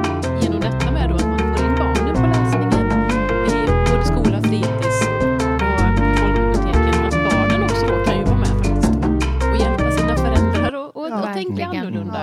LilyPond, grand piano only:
\new Staff \with { instrumentName = "Grand piano" } { \time 4/4 \key g \minor \tempo 4 = 157 <d e' f'>8 <c c' c''>8 <e e' f'>8 <c c' c''>4 <f e' f'>4 <fis fis' bes'>8 | <c c' c''>4 <fis fis' ais'>8 <c c' c''>4 <fis fis' ais'>4 <d d' eis'>8~ | <d d' eis'>8 <bes, bes bes'>8 <d d' f'>8 <b, b b'>4 <d d' e'>4 <ees ees' g'>8 | <c c' c''>4 <ees ees' g'>8 <c c' c''>4 <fis fis' bes'>4 <d d' f'>8~ |
<d d' f'>8 <bes, bes bes'>8 <d d' f'>8 <bes, bes g'>4 <d d' f'>4 <d d' f'>8 | <bes, bes bes'>4 <d d' f'>8 <b, b b'>4 <d d' f'>4 <ees ees' g'>8 | \key c \minor r8 <c' c'' c'''>8 <g g' g''>8 <ees ees' ees''>4 <c' c'' c'''>4 <ees ees' ees''>8 | }